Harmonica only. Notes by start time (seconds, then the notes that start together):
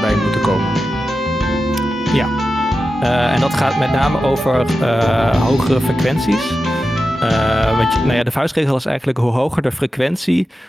Already playing: D5
0.11 C5
0.44 B4
1.10 C5
1.43 C5
1.75 B4
2.40 A4
2.74 G#4
6.33 D5
6.65 C5
6.83 D5
6.98 E5
7.17 E5
7.32 E5
7.65 A4